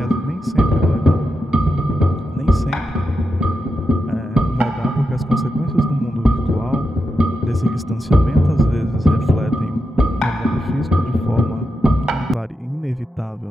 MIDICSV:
0, 0, Header, 1, 3, 480
1, 0, Start_track
1, 0, Tempo, 472813
1, 600, Time_signature, 4, 2, 24, 8
1, 6356, Tempo, 465839
1, 12616, End_track
2, 0, Start_track
2, 0, Title_t, "Taiko and cinematic ensemble drums"
2, 108, Note_on_c, 9, 48, 66
2, 209, Note_off_c, 9, 48, 0
2, 475, Note_on_c, 9, 48, 51
2, 577, Note_off_c, 9, 48, 0
2, 590, Note_on_c, 9, 41, 85
2, 595, Note_on_c, 9, 48, 64
2, 601, Note_on_c, 9, 47, 95
2, 606, Note_on_c, 9, 45, 98
2, 691, Note_off_c, 9, 41, 0
2, 697, Note_off_c, 9, 48, 0
2, 703, Note_off_c, 9, 47, 0
2, 708, Note_off_c, 9, 45, 0
2, 722, Note_on_c, 9, 47, 95
2, 727, Note_on_c, 9, 45, 99
2, 824, Note_off_c, 9, 47, 0
2, 829, Note_off_c, 9, 45, 0
2, 835, Note_on_c, 9, 45, 99
2, 840, Note_on_c, 9, 47, 105
2, 936, Note_off_c, 9, 45, 0
2, 941, Note_off_c, 9, 47, 0
2, 960, Note_on_c, 9, 48, 50
2, 1061, Note_off_c, 9, 48, 0
2, 1075, Note_on_c, 9, 45, 104
2, 1079, Note_on_c, 9, 48, 63
2, 1081, Note_on_c, 9, 47, 101
2, 1177, Note_off_c, 9, 45, 0
2, 1180, Note_off_c, 9, 48, 0
2, 1183, Note_off_c, 9, 47, 0
2, 1441, Note_on_c, 9, 48, 43
2, 1542, Note_off_c, 9, 48, 0
2, 1560, Note_on_c, 9, 48, 62
2, 1561, Note_on_c, 9, 47, 71
2, 1563, Note_on_c, 9, 45, 69
2, 1569, Note_on_c, 9, 41, 73
2, 1662, Note_off_c, 9, 47, 0
2, 1662, Note_off_c, 9, 48, 0
2, 1665, Note_off_c, 9, 45, 0
2, 1670, Note_off_c, 9, 41, 0
2, 1687, Note_on_c, 9, 47, 73
2, 1691, Note_on_c, 9, 45, 62
2, 1789, Note_off_c, 9, 47, 0
2, 1793, Note_off_c, 9, 45, 0
2, 1809, Note_on_c, 9, 45, 66
2, 1813, Note_on_c, 9, 47, 66
2, 1910, Note_off_c, 9, 45, 0
2, 1914, Note_off_c, 9, 47, 0
2, 1920, Note_on_c, 9, 48, 44
2, 1928, Note_on_c, 9, 45, 72
2, 1931, Note_on_c, 9, 47, 70
2, 2022, Note_off_c, 9, 48, 0
2, 2030, Note_off_c, 9, 45, 0
2, 2033, Note_off_c, 9, 47, 0
2, 2034, Note_on_c, 9, 48, 61
2, 2045, Note_on_c, 9, 45, 95
2, 2046, Note_on_c, 9, 47, 93
2, 2135, Note_off_c, 9, 48, 0
2, 2147, Note_off_c, 9, 45, 0
2, 2148, Note_off_c, 9, 47, 0
2, 2150, Note_on_c, 9, 48, 42
2, 2252, Note_off_c, 9, 48, 0
2, 2401, Note_on_c, 9, 48, 45
2, 2502, Note_off_c, 9, 48, 0
2, 2517, Note_on_c, 9, 41, 84
2, 2520, Note_on_c, 9, 48, 63
2, 2527, Note_on_c, 9, 45, 88
2, 2619, Note_off_c, 9, 41, 0
2, 2621, Note_off_c, 9, 48, 0
2, 2629, Note_off_c, 9, 45, 0
2, 2641, Note_on_c, 9, 48, 20
2, 2743, Note_off_c, 9, 48, 0
2, 2769, Note_on_c, 9, 37, 66
2, 2871, Note_off_c, 9, 37, 0
2, 2878, Note_on_c, 9, 48, 20
2, 2980, Note_off_c, 9, 48, 0
2, 2998, Note_on_c, 9, 48, 61
2, 3010, Note_on_c, 9, 45, 65
2, 3099, Note_off_c, 9, 48, 0
2, 3112, Note_off_c, 9, 45, 0
2, 3117, Note_on_c, 9, 48, 22
2, 3130, Note_on_c, 9, 45, 61
2, 3218, Note_off_c, 9, 48, 0
2, 3231, Note_off_c, 9, 45, 0
2, 3232, Note_on_c, 9, 48, 48
2, 3245, Note_on_c, 9, 45, 62
2, 3334, Note_off_c, 9, 48, 0
2, 3347, Note_off_c, 9, 45, 0
2, 3349, Note_on_c, 9, 48, 20
2, 3374, Note_on_c, 9, 45, 62
2, 3450, Note_off_c, 9, 48, 0
2, 3460, Note_on_c, 9, 48, 65
2, 3476, Note_off_c, 9, 45, 0
2, 3494, Note_on_c, 9, 45, 82
2, 3561, Note_off_c, 9, 48, 0
2, 3591, Note_on_c, 9, 48, 21
2, 3596, Note_off_c, 9, 45, 0
2, 3692, Note_off_c, 9, 48, 0
2, 3709, Note_on_c, 9, 48, 50
2, 3728, Note_on_c, 9, 45, 63
2, 3810, Note_off_c, 9, 48, 0
2, 3829, Note_off_c, 9, 45, 0
2, 3839, Note_on_c, 9, 45, 65
2, 3941, Note_off_c, 9, 45, 0
2, 3949, Note_on_c, 9, 48, 70
2, 3968, Note_on_c, 9, 45, 82
2, 4050, Note_off_c, 9, 48, 0
2, 4069, Note_off_c, 9, 45, 0
2, 4078, Note_on_c, 9, 48, 21
2, 4180, Note_off_c, 9, 48, 0
2, 4189, Note_on_c, 9, 48, 52
2, 4291, Note_off_c, 9, 48, 0
2, 4310, Note_on_c, 9, 48, 22
2, 4412, Note_off_c, 9, 48, 0
2, 4428, Note_on_c, 9, 48, 70
2, 4432, Note_on_c, 9, 47, 84
2, 4434, Note_on_c, 9, 41, 88
2, 4530, Note_off_c, 9, 48, 0
2, 4534, Note_off_c, 9, 47, 0
2, 4535, Note_off_c, 9, 41, 0
2, 4559, Note_on_c, 9, 48, 22
2, 4660, Note_off_c, 9, 48, 0
2, 4674, Note_on_c, 9, 37, 71
2, 4679, Note_on_c, 9, 48, 57
2, 4776, Note_off_c, 9, 37, 0
2, 4781, Note_off_c, 9, 48, 0
2, 4806, Note_on_c, 9, 48, 22
2, 4907, Note_off_c, 9, 48, 0
2, 4908, Note_on_c, 9, 47, 60
2, 4919, Note_on_c, 9, 48, 69
2, 5010, Note_off_c, 9, 47, 0
2, 5021, Note_off_c, 9, 48, 0
2, 5035, Note_on_c, 9, 47, 62
2, 5038, Note_on_c, 9, 48, 24
2, 5137, Note_off_c, 9, 47, 0
2, 5140, Note_off_c, 9, 48, 0
2, 5163, Note_on_c, 9, 47, 62
2, 5265, Note_off_c, 9, 47, 0
2, 5278, Note_on_c, 9, 48, 20
2, 5286, Note_on_c, 9, 47, 65
2, 5379, Note_off_c, 9, 48, 0
2, 5387, Note_off_c, 9, 47, 0
2, 5393, Note_on_c, 9, 48, 66
2, 5405, Note_on_c, 9, 47, 92
2, 5495, Note_off_c, 9, 48, 0
2, 5506, Note_off_c, 9, 47, 0
2, 5515, Note_on_c, 9, 48, 21
2, 5617, Note_off_c, 9, 48, 0
2, 5636, Note_on_c, 9, 48, 52
2, 5646, Note_on_c, 9, 47, 62
2, 5738, Note_off_c, 9, 48, 0
2, 5747, Note_off_c, 9, 47, 0
2, 5762, Note_on_c, 9, 47, 63
2, 5864, Note_off_c, 9, 47, 0
2, 5873, Note_on_c, 9, 48, 66
2, 5882, Note_on_c, 9, 47, 88
2, 5974, Note_off_c, 9, 48, 0
2, 5983, Note_off_c, 9, 47, 0
2, 5994, Note_on_c, 9, 48, 21
2, 6095, Note_off_c, 9, 48, 0
2, 6108, Note_on_c, 9, 48, 49
2, 6209, Note_off_c, 9, 48, 0
2, 6228, Note_on_c, 9, 48, 20
2, 6329, Note_off_c, 9, 48, 0
2, 6347, Note_on_c, 9, 41, 85
2, 6347, Note_on_c, 9, 45, 64
2, 6348, Note_on_c, 9, 48, 66
2, 6450, Note_off_c, 9, 41, 0
2, 6450, Note_off_c, 9, 45, 0
2, 6451, Note_off_c, 9, 48, 0
2, 6469, Note_on_c, 9, 48, 20
2, 6481, Note_on_c, 9, 45, 66
2, 6572, Note_off_c, 9, 48, 0
2, 6584, Note_off_c, 9, 45, 0
2, 6586, Note_on_c, 9, 48, 55
2, 6595, Note_on_c, 9, 45, 89
2, 6689, Note_off_c, 9, 48, 0
2, 6698, Note_off_c, 9, 45, 0
2, 6718, Note_on_c, 9, 48, 22
2, 6821, Note_off_c, 9, 48, 0
2, 6837, Note_on_c, 9, 48, 65
2, 6846, Note_on_c, 9, 45, 69
2, 6940, Note_off_c, 9, 48, 0
2, 6949, Note_off_c, 9, 45, 0
2, 6963, Note_on_c, 9, 45, 64
2, 6963, Note_on_c, 9, 48, 22
2, 7066, Note_off_c, 9, 45, 0
2, 7066, Note_off_c, 9, 48, 0
2, 7076, Note_on_c, 9, 48, 53
2, 7087, Note_on_c, 9, 45, 65
2, 7179, Note_off_c, 9, 48, 0
2, 7190, Note_off_c, 9, 45, 0
2, 7196, Note_on_c, 9, 48, 20
2, 7199, Note_on_c, 9, 45, 66
2, 7299, Note_off_c, 9, 48, 0
2, 7302, Note_off_c, 9, 45, 0
2, 7309, Note_on_c, 9, 48, 63
2, 7315, Note_on_c, 9, 45, 86
2, 7412, Note_off_c, 9, 48, 0
2, 7418, Note_off_c, 9, 45, 0
2, 7432, Note_on_c, 9, 48, 20
2, 7535, Note_off_c, 9, 48, 0
2, 7556, Note_on_c, 9, 45, 67
2, 7560, Note_on_c, 9, 48, 53
2, 7659, Note_off_c, 9, 45, 0
2, 7663, Note_off_c, 9, 48, 0
2, 7674, Note_on_c, 9, 45, 67
2, 7777, Note_off_c, 9, 45, 0
2, 7794, Note_on_c, 9, 48, 68
2, 7897, Note_off_c, 9, 48, 0
2, 8037, Note_on_c, 9, 48, 48
2, 8140, Note_off_c, 9, 48, 0
2, 8153, Note_on_c, 9, 48, 20
2, 8256, Note_off_c, 9, 48, 0
2, 8264, Note_on_c, 9, 48, 65
2, 8278, Note_on_c, 9, 47, 89
2, 8281, Note_on_c, 9, 41, 94
2, 8285, Note_on_c, 9, 45, 91
2, 8367, Note_off_c, 9, 48, 0
2, 8381, Note_off_c, 9, 47, 0
2, 8384, Note_off_c, 9, 41, 0
2, 8388, Note_off_c, 9, 45, 0
2, 8392, Note_on_c, 9, 48, 20
2, 8495, Note_off_c, 9, 48, 0
2, 8514, Note_on_c, 9, 48, 49
2, 8523, Note_on_c, 9, 45, 97
2, 8526, Note_on_c, 9, 47, 96
2, 8617, Note_off_c, 9, 48, 0
2, 8626, Note_off_c, 9, 45, 0
2, 8629, Note_off_c, 9, 47, 0
2, 8639, Note_on_c, 9, 48, 19
2, 8742, Note_off_c, 9, 48, 0
2, 8758, Note_on_c, 9, 47, 95
2, 8760, Note_on_c, 9, 45, 94
2, 8760, Note_on_c, 9, 48, 62
2, 8764, Note_on_c, 9, 41, 68
2, 8861, Note_off_c, 9, 47, 0
2, 8863, Note_off_c, 9, 45, 0
2, 8863, Note_off_c, 9, 48, 0
2, 8867, Note_off_c, 9, 41, 0
2, 8881, Note_on_c, 9, 48, 21
2, 8984, Note_off_c, 9, 48, 0
2, 9001, Note_on_c, 9, 48, 51
2, 9104, Note_off_c, 9, 48, 0
2, 9114, Note_on_c, 9, 47, 66
2, 9119, Note_on_c, 9, 45, 63
2, 9120, Note_on_c, 9, 48, 19
2, 9217, Note_off_c, 9, 47, 0
2, 9222, Note_off_c, 9, 45, 0
2, 9223, Note_off_c, 9, 48, 0
2, 9236, Note_on_c, 9, 48, 64
2, 9238, Note_on_c, 9, 47, 90
2, 9244, Note_on_c, 9, 45, 88
2, 9339, Note_off_c, 9, 48, 0
2, 9341, Note_off_c, 9, 47, 0
2, 9347, Note_off_c, 9, 45, 0
2, 9361, Note_on_c, 9, 48, 22
2, 9464, Note_off_c, 9, 48, 0
2, 9474, Note_on_c, 9, 45, 92
2, 9480, Note_on_c, 9, 47, 89
2, 9481, Note_on_c, 9, 48, 50
2, 9577, Note_off_c, 9, 45, 0
2, 9583, Note_off_c, 9, 47, 0
2, 9584, Note_off_c, 9, 48, 0
2, 9601, Note_on_c, 9, 48, 45
2, 9704, Note_off_c, 9, 48, 0
2, 9720, Note_on_c, 9, 48, 64
2, 9823, Note_off_c, 9, 48, 0
2, 9836, Note_on_c, 9, 48, 21
2, 9939, Note_off_c, 9, 48, 0
2, 9959, Note_on_c, 9, 48, 53
2, 10062, Note_off_c, 9, 48, 0
2, 10086, Note_on_c, 9, 48, 22
2, 10189, Note_off_c, 9, 48, 0
2, 10196, Note_on_c, 9, 41, 86
2, 10196, Note_on_c, 9, 48, 70
2, 10197, Note_on_c, 9, 45, 93
2, 10299, Note_off_c, 9, 41, 0
2, 10299, Note_off_c, 9, 48, 0
2, 10300, Note_off_c, 9, 45, 0
2, 10321, Note_on_c, 9, 48, 22
2, 10424, Note_off_c, 9, 48, 0
2, 10436, Note_on_c, 9, 37, 72
2, 10439, Note_on_c, 9, 48, 55
2, 10539, Note_off_c, 9, 37, 0
2, 10542, Note_off_c, 9, 48, 0
2, 10556, Note_on_c, 9, 48, 22
2, 10659, Note_off_c, 9, 48, 0
2, 10674, Note_on_c, 9, 45, 69
2, 10676, Note_on_c, 9, 48, 70
2, 10777, Note_off_c, 9, 45, 0
2, 10779, Note_off_c, 9, 48, 0
2, 10789, Note_on_c, 9, 45, 66
2, 10799, Note_on_c, 9, 48, 23
2, 10892, Note_off_c, 9, 45, 0
2, 10902, Note_off_c, 9, 48, 0
2, 10905, Note_on_c, 9, 45, 67
2, 10920, Note_on_c, 9, 48, 56
2, 11008, Note_off_c, 9, 45, 0
2, 11023, Note_off_c, 9, 48, 0
2, 11033, Note_on_c, 9, 45, 70
2, 11039, Note_on_c, 9, 48, 20
2, 11137, Note_off_c, 9, 45, 0
2, 11142, Note_off_c, 9, 48, 0
2, 11149, Note_on_c, 9, 45, 93
2, 11154, Note_on_c, 9, 48, 70
2, 11252, Note_off_c, 9, 45, 0
2, 11257, Note_off_c, 9, 48, 0
2, 11277, Note_on_c, 9, 48, 23
2, 11380, Note_off_c, 9, 48, 0
2, 11383, Note_on_c, 9, 45, 71
2, 11396, Note_on_c, 9, 48, 53
2, 11486, Note_off_c, 9, 45, 0
2, 11499, Note_off_c, 9, 48, 0
2, 11507, Note_on_c, 9, 45, 71
2, 11610, Note_off_c, 9, 45, 0
2, 11621, Note_on_c, 9, 45, 96
2, 11638, Note_on_c, 9, 48, 73
2, 11724, Note_off_c, 9, 45, 0
2, 11741, Note_off_c, 9, 48, 0
2, 11765, Note_on_c, 9, 48, 20
2, 11868, Note_off_c, 9, 48, 0
2, 11876, Note_on_c, 9, 48, 56
2, 11979, Note_off_c, 9, 48, 0
2, 11997, Note_on_c, 9, 48, 22
2, 12100, Note_off_c, 9, 48, 0
2, 12106, Note_on_c, 9, 48, 72
2, 12114, Note_on_c, 9, 41, 92
2, 12118, Note_on_c, 9, 47, 96
2, 12209, Note_off_c, 9, 48, 0
2, 12217, Note_off_c, 9, 41, 0
2, 12221, Note_off_c, 9, 47, 0
2, 12231, Note_on_c, 9, 48, 21
2, 12334, Note_off_c, 9, 48, 0
2, 12357, Note_on_c, 9, 37, 80
2, 12460, Note_off_c, 9, 37, 0
2, 12479, Note_on_c, 9, 48, 22
2, 12582, Note_off_c, 9, 48, 0
2, 12616, End_track
3, 0, Start_track
3, 0, Title_t, "Drums"
3, 109, Note_on_c, 9, 76, 45
3, 210, Note_off_c, 9, 76, 0
3, 597, Note_on_c, 9, 76, 58
3, 699, Note_off_c, 9, 76, 0
3, 1078, Note_on_c, 9, 76, 43
3, 1179, Note_off_c, 9, 76, 0
3, 1555, Note_on_c, 9, 76, 60
3, 1657, Note_off_c, 9, 76, 0
3, 1803, Note_on_c, 9, 76, 41
3, 1904, Note_off_c, 9, 76, 0
3, 2047, Note_on_c, 9, 76, 43
3, 2148, Note_off_c, 9, 76, 0
3, 2518, Note_on_c, 9, 76, 50
3, 2620, Note_off_c, 9, 76, 0
3, 2997, Note_on_c, 9, 76, 38
3, 3099, Note_off_c, 9, 76, 0
3, 3476, Note_on_c, 9, 76, 50
3, 3577, Note_off_c, 9, 76, 0
3, 3967, Note_on_c, 9, 76, 39
3, 4069, Note_off_c, 9, 76, 0
3, 4432, Note_on_c, 9, 76, 50
3, 4534, Note_off_c, 9, 76, 0
3, 4916, Note_on_c, 9, 76, 41
3, 5018, Note_off_c, 9, 76, 0
3, 5394, Note_on_c, 9, 76, 52
3, 5495, Note_off_c, 9, 76, 0
3, 5875, Note_on_c, 9, 76, 44
3, 5977, Note_off_c, 9, 76, 0
3, 6356, Note_on_c, 9, 76, 54
3, 6459, Note_off_c, 9, 76, 0
3, 6847, Note_on_c, 9, 76, 41
3, 6950, Note_off_c, 9, 76, 0
3, 7326, Note_on_c, 9, 76, 54
3, 7429, Note_off_c, 9, 76, 0
3, 7801, Note_on_c, 9, 76, 38
3, 7904, Note_off_c, 9, 76, 0
3, 8275, Note_on_c, 9, 76, 50
3, 8378, Note_off_c, 9, 76, 0
3, 8769, Note_on_c, 9, 76, 38
3, 8872, Note_off_c, 9, 76, 0
3, 9250, Note_on_c, 9, 76, 50
3, 9353, Note_off_c, 9, 76, 0
3, 9726, Note_on_c, 9, 76, 42
3, 9829, Note_off_c, 9, 76, 0
3, 10210, Note_on_c, 9, 76, 54
3, 10313, Note_off_c, 9, 76, 0
3, 10682, Note_on_c, 9, 76, 40
3, 10785, Note_off_c, 9, 76, 0
3, 11159, Note_on_c, 9, 76, 51
3, 11262, Note_off_c, 9, 76, 0
3, 11636, Note_on_c, 9, 76, 38
3, 11739, Note_off_c, 9, 76, 0
3, 12121, Note_on_c, 9, 76, 48
3, 12224, Note_off_c, 9, 76, 0
3, 12616, End_track
0, 0, End_of_file